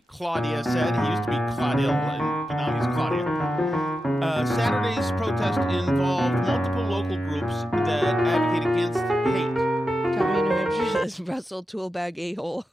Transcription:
\new Staff \with { instrumentName = "Grand piano" } { \clef bass \time 12/8 \key bes \phrygian \tempo 4. = 65 << { r8 bes,8 ces16 bes,16 aes,8 bes,8 ces16 des16 d8 ees8 d16 bes,16 ces16 ees16 f16 ees16 d16 f16 | ees8 des8 ces16 bes,16 aes,8 ges,8 bes,16 aes,16 ges,8 des8 ces16 bes,16 ges,4. | r8 f'8 ges'16 f'16 ees'8 f'8 ges'16 aes'16 a'8 bes'8 a'16 f'16 fis'16 bes'16 c''16 bes'16 a'16 c''16 | } \\ { r1. | r1. | bes,8 aes,8 bes,2 c4. ees4. | } >> }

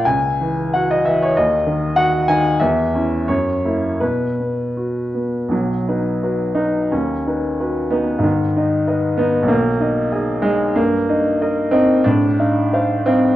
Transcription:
\new Staff \with { instrumentName = "Upright piano" } { \time 2/4 \key b \major \tempo 4 = 91 << { gis''4 fis''16 dis''16 e''16 cis''16 | dis''4 fis''8 gis''8 | e''4 cis''4 | b'4 r4 |
fis4. dis'8 | cis'4. b8 | dis4. b8 | ais4. gis8 |
\key ees \lydian bes4. c'8 | d'4. c'8 | } \\ { cis,8 e8 fis'8 e8 | dis,8 dis8 fis'8 dis8 | e,8 <cis' e'>8 fis,8 <ais e'>8 | b,8 b8 fis'8 b8 |
b,,8 <dis' b'>8 <fis' b'>8 b'8 | dis,8 <dis' b'>8 <fis' b'>8 <dis' b'>8 | gis,8 <dis' dis''>8 <b' dis''>8 <dis' dis''>8 | b,,8 <dis' dis''>8 <gis' dis''>8 <dis' dis''>8 |
g,8 <ees' ees''>8 <bes' ees''>8 <ees' ees''>8 | a,8 <ees' f''>8 <c'' f''>8 <ees' f''>8 | } >> }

